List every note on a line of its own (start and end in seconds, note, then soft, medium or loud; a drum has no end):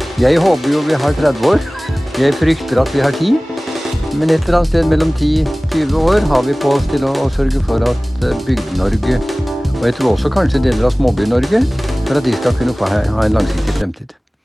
0.00 3.18 C4 medium
0.00 3.18 E4 medium
0.00 1.04 G4 medium
0.00 3.18 A4 medium
0.00 snare loud
0.00 open hi-hat medium
0.00 riser medium
0.00 shaker medium
0.10 snare soft
0.18 kick loud
0.18 open hi-hat medium
0.18 shaker medium
0.28 snare soft
0.36 snare medium
0.36 open hi-hat medium
0.36 shaker medium
0.41 snare medium
0.41 open hi-hat medium
0.46 0.53 C4 medium
0.46 0.53 E4 medium
0.46 0.53 A4 medium
0.46 snare medium
0.46 open hi-hat medium
0.54 open hi-hat medium
0.64 snare loud
0.71 snare loud
0.71 open hi-hat medium
0.71 shaker medium
0.82 snare soft
0.90 snare loud
0.90 open hi-hat medium
0.90 shaker medium
1.00 snare medium
1.00 closed hi-hat soft
1.00 open hi-hat medium
1.03 snare medium
1.03 open hi-hat medium
1.08 3.20 F#4 medium
1.08 kick loud
1.08 open hi-hat medium
1.08 shaker medium
1.17 1.24 C4 medium
1.17 1.24 E4 medium
1.17 1.24 A4 medium
1.17 snare soft
1.25 open hi-hat medium
1.25 shaker medium
1.35 snare soft
1.43 snare loud
1.43 open hi-hat medium
1.43 shaker medium
1.53 1.60 C4 medium
1.53 1.60 E4 medium
1.53 1.60 A4 loud
1.53 kick loud
1.61 open hi-hat medium
1.61 shaker medium
1.79 open hi-hat medium
1.79 shaker loud
1.89 1.96 C4 medium
1.89 1.96 E4 medium
1.89 1.96 A4 medium
1.89 kick medium
1.97 kick loud
1.97 open hi-hat medium
1.97 shaker medium
2.06 snare soft
2.06 closed hi-hat soft
2.14 snare loud
2.14 open hi-hat medium
2.14 shaker medium
2.25 2.32 C4 medium
2.25 2.32 E4 medium
2.25 2.32 A4 loud
2.32 snare loud
2.32 open hi-hat medium
2.32 shaker medium
2.42 kick medium
2.50 open hi-hat medium
2.50 shaker medium
2.60 2.67 C4 medium
2.60 2.67 E4 medium
2.60 2.67 A4 loud
2.60 snare soft
2.68 open hi-hat medium
2.68 shaker medium
2.78 2.85 C4 medium
2.78 2.85 E4 medium
2.78 2.85 A4 loud
2.78 kick medium
2.86 snare loud
2.86 open hi-hat medium
2.86 shaker medium
2.96 3.03 C4 medium
2.96 3.03 E4 medium
2.96 3.03 A4 loud
2.96 snare soft
3.04 snare loud
3.04 open hi-hat medium
3.04 shaker medium
3.13 3.21 C4 medium
3.13 3.21 E4 medium
3.13 3.20 A4 loud
3.13 snare loud
3.13 open hi-hat medium
3.22 reverse cymbal medium
3.31 3.38 C4 medium
3.31 3.39 E4 medium
3.31 3.38 A4 medium
3.49 3.56 C4 medium
3.49 3.56 E4 medium
3.49 3.56 A4 medium
3.57 snare medium
3.67 3.74 C4 medium
3.67 3.74 E4 medium
3.67 3.74 A4 loud
3.67 snare medium
3.75 snare medium
3.85 3.92 C4 medium
3.85 3.92 E4 medium
3.85 3.92 A4 loud
3.85 snare medium
3.93 4.02 E1 loud
3.93 kick loud
3.93 open hi-hat medium
4.03 4.10 D4 medium
4.03 4.10 E4 medium
4.03 4.10 G4 medium
4.03 snare soft
4.11 open hi-hat medium
4.21 snare soft
4.29 snare loud
4.29 open hi-hat medium
4.39 kick loud
4.47 4.81 E1 loud
4.47 open hi-hat medium
4.64 open hi-hat medium
4.74 kick medium
4.82 5.35 B1 loud
4.82 4.91 D4 medium
4.82 4.91 E4 medium
4.82 4.91 G4 loud
4.82 open hi-hat medium
4.92 kick loud
5.00 snare loud
5.00 open hi-hat medium
5.18 open hi-hat medium
5.36 5.45 E1 loud
5.36 kick loud
5.36 open hi-hat medium
5.46 5.53 D4 medium
5.46 5.53 E4 medium
5.46 5.53 G4 loud
5.46 snare medium
5.54 open hi-hat medium
5.64 kick loud
5.72 snare loud
5.72 open hi-hat medium
5.81 snare soft
5.89 6.09 E1 loud
5.89 kick medium
5.89 open hi-hat medium
5.99 snare soft
6.07 6.24 B1 medium
6.07 snare medium
6.07 open hi-hat medium
6.12 snare medium
6.12 open hi-hat medium
6.17 6.59 D4 loud
6.17 6.59 E4 medium
6.17 6.59 G4 loud
6.17 snare loud
6.17 open hi-hat medium
6.25 6.35 D1 medium
6.25 open hi-hat medium
6.35 snare loud
6.43 open hi-hat medium
6.53 snare soft
6.61 6.74 D4 medium
6.61 6.74 E4 medium
6.61 6.74 G4 loud
6.61 snare loud
6.61 open hi-hat medium
6.71 snare medium
6.71 open hi-hat medium
6.75 6.88 E1 loud
6.75 snare medium
6.75 open hi-hat medium
6.79 kick loud
6.79 open hi-hat medium
6.89 6.96 D4 medium
6.89 6.96 E4 medium
6.89 6.96 G4 loud
6.89 snare soft
6.97 open hi-hat medium
7.07 snare soft
7.15 snare loud
7.15 open hi-hat medium
7.25 kick loud
7.33 7.67 E1 loud
7.33 open hi-hat medium
7.50 open hi-hat medium
7.60 kick medium
7.68 8.21 B1 loud
7.68 7.77 D4 loud
7.68 7.77 E4 medium
7.68 7.77 G4 loud
7.68 open hi-hat medium
7.78 kick medium
7.86 snare loud
7.86 open hi-hat medium
8.04 open hi-hat medium
8.22 8.31 E1 loud
8.22 kick loud
8.22 open hi-hat medium
8.31 8.39 D4 medium
8.31 8.39 E4 medium
8.31 8.39 G4 loud
8.31 snare medium
8.39 open hi-hat medium
8.49 kick loud
8.57 snare loud
8.57 open hi-hat medium
8.67 snare soft
8.75 8.95 E1 loud
8.75 kick medium
8.75 open hi-hat medium
8.85 snare soft
8.93 9.10 B1 medium
8.93 kick loud
8.93 open hi-hat medium
9.03 9.45 D4 medium
9.03 9.45 E4 medium
9.03 9.45 G4 loud
9.03 snare medium
9.11 9.20 D1 medium
9.11 open hi-hat medium
9.21 snare soft
9.29 snare loud
9.29 open hi-hat medium
9.39 kick medium
9.47 9.60 D4 medium
9.47 9.60 E4 medium
9.47 9.60 G4 loud
9.47 open hi-hat medium
9.65 9.74 C2 loud
9.65 kick loud
9.65 open hi-hat medium
9.74 9.81 C4 medium
9.74 9.81 E4 medium
9.74 9.81 A4 medium
9.74 snare soft
9.83 open hi-hat medium
9.92 snare soft
10.01 snare loud
10.01 open hi-hat medium
10.10 kick loud
10.18 10.53 C2 loud
10.18 open hi-hat medium
10.36 open hi-hat medium
10.46 kick medium
10.54 11.06 G1 loud
10.54 10.62 C4 medium
10.54 10.62 E4 medium
10.54 10.62 A4 loud
10.54 open hi-hat medium
10.64 kick loud
10.72 snare loud
10.72 open hi-hat medium
10.90 open hi-hat medium
11.08 11.16 C2 loud
11.08 kick loud
11.08 open hi-hat medium
11.17 11.24 C4 medium
11.17 11.24 E4 medium
11.17 11.24 A4 loud
11.17 snare medium
11.25 open hi-hat medium
11.35 kick loud
11.43 snare loud
11.43 open hi-hat medium
11.53 snare soft
11.61 11.81 C2 loud
11.61 kick medium
11.61 open hi-hat medium
11.71 snare soft
11.79 11.95 G1 medium
11.79 snare medium
11.79 open hi-hat medium
11.84 snare medium
11.84 open hi-hat medium
11.89 12.31 C4 loud
11.89 12.31 E4 medium
11.89 12.31 A4 loud
11.89 snare loud
11.89 open hi-hat medium
11.97 12.06 A1 medium
11.97 open hi-hat medium
12.06 snare loud
12.15 open hi-hat medium
12.25 snare medium
12.33 12.46 C4 medium
12.33 12.46 E4 medium
12.33 12.46 A4 loud
12.33 snare loud
12.33 open hi-hat medium
12.42 snare medium
12.42 open hi-hat medium
12.46 snare medium
12.46 open hi-hat medium
12.50 12.59 C2 loud
12.50 kick loud
12.50 open hi-hat medium
12.60 12.67 C4 medium
12.60 12.67 E4 medium
12.60 12.67 A4 medium
12.60 snare soft
12.68 open hi-hat medium
12.78 snare soft
12.86 snare loud
12.86 open hi-hat medium
12.96 kick loud
13.04 13.39 C2 loud
13.04 open hi-hat medium
13.22 open hi-hat medium
13.32 kick loud
13.40 13.82 G1 loud
13.40 13.48 C4 loud
13.40 13.48 E4 medium
13.40 13.48 A4 loud
13.40 snare loud
13.40 open hi-hat medium
13.50 snare loud
13.50 open hi-hat medium
13.58 snare loud
13.58 open hi-hat medium
13.67 snare loud
13.67 open hi-hat medium
13.76 snare loud
13.76 open hi-hat medium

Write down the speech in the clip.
Jeg håper jo vi har 30 år. Jeg frykter at vi har 10. Men et eller annet sted mellom 10-20 år har vi på oss til å, å sørge for at eh, Bygde-Norge, og jeg tror også kanskje deler av Småby-Norge, for at de skal kunne få ha, ha en langsiktig fremtid.